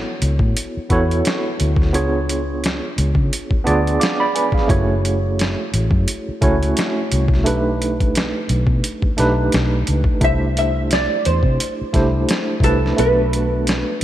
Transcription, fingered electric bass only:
0, 0, Header, 1, 3, 480
1, 0, Start_track
1, 0, Tempo, 689655
1, 1345, Time_signature, 4, 2, 24, 8
1, 9766, End_track
2, 0, Start_track
2, 0, Title_t, "Fingered electric bass"
2, 0, Program_c, 0, 33
2, 153, Note_on_c, 0, 37, 93
2, 271, Note_off_c, 0, 37, 0
2, 279, Note_on_c, 0, 45, 78
2, 369, Note_off_c, 0, 45, 0
2, 633, Note_on_c, 0, 40, 88
2, 838, Note_off_c, 0, 40, 0
2, 1118, Note_on_c, 0, 38, 98
2, 1357, Note_off_c, 0, 38, 0
2, 1357, Note_on_c, 0, 37, 108
2, 1943, Note_off_c, 0, 37, 0
2, 2075, Note_on_c, 0, 37, 88
2, 2192, Note_off_c, 0, 37, 0
2, 2196, Note_on_c, 0, 49, 90
2, 2287, Note_off_c, 0, 49, 0
2, 2555, Note_on_c, 0, 38, 76
2, 2759, Note_off_c, 0, 38, 0
2, 3271, Note_on_c, 0, 30, 104
2, 3860, Note_off_c, 0, 30, 0
2, 3993, Note_on_c, 0, 33, 90
2, 4111, Note_off_c, 0, 33, 0
2, 4117, Note_on_c, 0, 42, 95
2, 4208, Note_off_c, 0, 42, 0
2, 4472, Note_on_c, 0, 37, 76
2, 4678, Note_off_c, 0, 37, 0
2, 4957, Note_on_c, 0, 36, 91
2, 5195, Note_off_c, 0, 36, 0
2, 5195, Note_on_c, 0, 35, 101
2, 5782, Note_off_c, 0, 35, 0
2, 5913, Note_on_c, 0, 35, 102
2, 6031, Note_off_c, 0, 35, 0
2, 6037, Note_on_c, 0, 47, 91
2, 6128, Note_off_c, 0, 47, 0
2, 6396, Note_on_c, 0, 35, 84
2, 6600, Note_off_c, 0, 35, 0
2, 6640, Note_on_c, 0, 35, 95
2, 6842, Note_off_c, 0, 35, 0
2, 6880, Note_on_c, 0, 37, 77
2, 6995, Note_off_c, 0, 37, 0
2, 7112, Note_on_c, 0, 36, 100
2, 7700, Note_off_c, 0, 36, 0
2, 7841, Note_on_c, 0, 40, 88
2, 7955, Note_off_c, 0, 40, 0
2, 7959, Note_on_c, 0, 48, 96
2, 8049, Note_off_c, 0, 48, 0
2, 8313, Note_on_c, 0, 36, 81
2, 8518, Note_off_c, 0, 36, 0
2, 8778, Note_on_c, 0, 36, 83
2, 8989, Note_off_c, 0, 36, 0
2, 9038, Note_on_c, 0, 35, 94
2, 9624, Note_off_c, 0, 35, 0
2, 9766, End_track
3, 0, Start_track
3, 0, Title_t, "Muted fingered electric bass strokes"
3, 537, Note_on_c, 9, 29, 49
3, 606, Note_off_c, 9, 29, 0
3, 2446, Note_on_c, 9, 29, 51
3, 2515, Note_off_c, 9, 29, 0
3, 4375, Note_on_c, 9, 29, 46
3, 4444, Note_off_c, 9, 29, 0
3, 6288, Note_on_c, 9, 29, 50
3, 6357, Note_off_c, 9, 29, 0
3, 8223, Note_on_c, 9, 29, 44
3, 8292, Note_off_c, 9, 29, 0
3, 9766, End_track
0, 0, End_of_file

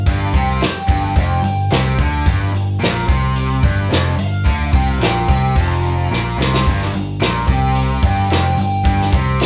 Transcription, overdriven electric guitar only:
0, 0, Header, 1, 3, 480
1, 0, Start_track
1, 0, Key_signature, -2, "minor"
1, 0, Tempo, 548446
1, 58, Time_signature, 4, 2, 24, 8
1, 8272, End_track
2, 0, Start_track
2, 0, Title_t, "Overdriven electric guitar"
2, 0, Program_c, 0, 29
2, 59, Note_on_c, 0, 43, 102
2, 291, Note_off_c, 0, 43, 0
2, 291, Note_on_c, 0, 48, 86
2, 527, Note_off_c, 0, 48, 0
2, 765, Note_on_c, 0, 43, 97
2, 1004, Note_off_c, 0, 43, 0
2, 1016, Note_on_c, 0, 41, 91
2, 1247, Note_off_c, 0, 41, 0
2, 1251, Note_on_c, 0, 43, 77
2, 1446, Note_off_c, 0, 43, 0
2, 1495, Note_on_c, 0, 48, 104
2, 1729, Note_off_c, 0, 48, 0
2, 1743, Note_on_c, 0, 50, 100
2, 1973, Note_off_c, 0, 50, 0
2, 1978, Note_on_c, 0, 43, 107
2, 2204, Note_off_c, 0, 43, 0
2, 2215, Note_on_c, 0, 43, 65
2, 2408, Note_off_c, 0, 43, 0
2, 2444, Note_on_c, 0, 46, 100
2, 2683, Note_off_c, 0, 46, 0
2, 2690, Note_on_c, 0, 48, 97
2, 3166, Note_off_c, 0, 48, 0
2, 3174, Note_on_c, 0, 43, 104
2, 3408, Note_off_c, 0, 43, 0
2, 3412, Note_on_c, 0, 41, 92
2, 3647, Note_off_c, 0, 41, 0
2, 3652, Note_on_c, 0, 43, 67
2, 3846, Note_off_c, 0, 43, 0
2, 3898, Note_on_c, 0, 50, 93
2, 4130, Note_off_c, 0, 50, 0
2, 4141, Note_on_c, 0, 48, 82
2, 4365, Note_off_c, 0, 48, 0
2, 4369, Note_on_c, 0, 46, 95
2, 4606, Note_off_c, 0, 46, 0
2, 4626, Note_on_c, 0, 48, 95
2, 4854, Note_off_c, 0, 48, 0
2, 4856, Note_on_c, 0, 41, 92
2, 5330, Note_off_c, 0, 41, 0
2, 5350, Note_on_c, 0, 46, 92
2, 5577, Note_off_c, 0, 46, 0
2, 5582, Note_on_c, 0, 48, 92
2, 5813, Note_off_c, 0, 48, 0
2, 5833, Note_on_c, 0, 43, 95
2, 6059, Note_off_c, 0, 43, 0
2, 6068, Note_on_c, 0, 43, 60
2, 6256, Note_off_c, 0, 43, 0
2, 6302, Note_on_c, 0, 46, 95
2, 6534, Note_off_c, 0, 46, 0
2, 6539, Note_on_c, 0, 48, 100
2, 7012, Note_off_c, 0, 48, 0
2, 7019, Note_on_c, 0, 43, 106
2, 7253, Note_off_c, 0, 43, 0
2, 7260, Note_on_c, 0, 41, 85
2, 7493, Note_off_c, 0, 41, 0
2, 7506, Note_on_c, 0, 43, 61
2, 7695, Note_off_c, 0, 43, 0
2, 7734, Note_on_c, 0, 43, 91
2, 7970, Note_off_c, 0, 43, 0
2, 7982, Note_on_c, 0, 48, 93
2, 8215, Note_off_c, 0, 48, 0
2, 8272, End_track
3, 0, Start_track
3, 0, Title_t, "Muted overdriven electric guitar strokes"
3, 532, Note_on_c, 9, 29, 52
3, 619, Note_off_c, 9, 29, 0
3, 8222, Note_on_c, 9, 29, 53
3, 8272, Note_off_c, 9, 29, 0
3, 8272, End_track
0, 0, End_of_file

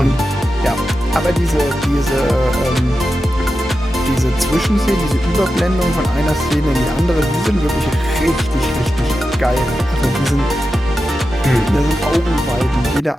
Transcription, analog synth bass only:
0, 0, Header, 1, 2, 480
1, 0, Start_track
1, 0, Key_signature, -2, "minor"
1, 0, Tempo, 468750
1, 434, Time_signature, 4, 2, 24, 8
1, 13312, End_track
2, 0, Start_track
2, 0, Title_t, "Analog synth bass"
2, 0, Program_c, 0, 38
2, 195, Note_on_c, 0, 31, 96
2, 397, Note_off_c, 0, 31, 0
2, 675, Note_on_c, 0, 31, 104
2, 877, Note_off_c, 0, 31, 0
2, 1155, Note_on_c, 0, 31, 99
2, 1357, Note_off_c, 0, 31, 0
2, 1515, Note_on_c, 0, 38, 85
2, 1616, Note_off_c, 0, 38, 0
2, 1635, Note_on_c, 0, 31, 84
2, 1837, Note_off_c, 0, 31, 0
2, 2115, Note_on_c, 0, 31, 97
2, 2317, Note_off_c, 0, 31, 0
2, 2594, Note_on_c, 0, 29, 106
2, 2797, Note_off_c, 0, 29, 0
2, 3074, Note_on_c, 0, 29, 100
2, 3277, Note_off_c, 0, 29, 0
2, 3434, Note_on_c, 0, 29, 99
2, 3535, Note_off_c, 0, 29, 0
2, 3554, Note_on_c, 0, 36, 94
2, 3757, Note_off_c, 0, 36, 0
2, 4034, Note_on_c, 0, 29, 94
2, 4237, Note_off_c, 0, 29, 0
2, 4515, Note_on_c, 0, 29, 103
2, 4717, Note_off_c, 0, 29, 0
2, 4995, Note_on_c, 0, 29, 93
2, 5197, Note_off_c, 0, 29, 0
2, 5354, Note_on_c, 0, 29, 100
2, 5455, Note_off_c, 0, 29, 0
2, 5474, Note_on_c, 0, 36, 96
2, 5677, Note_off_c, 0, 36, 0
2, 5954, Note_on_c, 0, 29, 93
2, 6156, Note_off_c, 0, 29, 0
2, 6434, Note_on_c, 0, 27, 104
2, 6637, Note_off_c, 0, 27, 0
2, 6914, Note_on_c, 0, 27, 97
2, 7117, Note_off_c, 0, 27, 0
2, 7274, Note_on_c, 0, 27, 102
2, 7376, Note_off_c, 0, 27, 0
2, 7394, Note_on_c, 0, 34, 96
2, 7597, Note_off_c, 0, 34, 0
2, 7874, Note_on_c, 0, 27, 96
2, 8077, Note_off_c, 0, 27, 0
2, 8354, Note_on_c, 0, 27, 108
2, 8557, Note_off_c, 0, 27, 0
2, 8834, Note_on_c, 0, 27, 97
2, 9037, Note_off_c, 0, 27, 0
2, 9194, Note_on_c, 0, 27, 99
2, 9296, Note_off_c, 0, 27, 0
2, 9314, Note_on_c, 0, 34, 96
2, 9517, Note_off_c, 0, 34, 0
2, 9794, Note_on_c, 0, 27, 91
2, 9997, Note_off_c, 0, 27, 0
2, 10274, Note_on_c, 0, 31, 101
2, 10477, Note_off_c, 0, 31, 0
2, 10754, Note_on_c, 0, 31, 100
2, 10956, Note_off_c, 0, 31, 0
2, 11114, Note_on_c, 0, 31, 97
2, 11215, Note_off_c, 0, 31, 0
2, 11234, Note_on_c, 0, 38, 95
2, 11437, Note_off_c, 0, 38, 0
2, 11715, Note_on_c, 0, 31, 93
2, 11917, Note_off_c, 0, 31, 0
2, 12195, Note_on_c, 0, 31, 107
2, 12397, Note_off_c, 0, 31, 0
2, 12674, Note_on_c, 0, 31, 103
2, 12877, Note_off_c, 0, 31, 0
2, 13034, Note_on_c, 0, 31, 97
2, 13136, Note_off_c, 0, 31, 0
2, 13155, Note_on_c, 0, 38, 95
2, 13312, Note_off_c, 0, 38, 0
2, 13312, End_track
0, 0, End_of_file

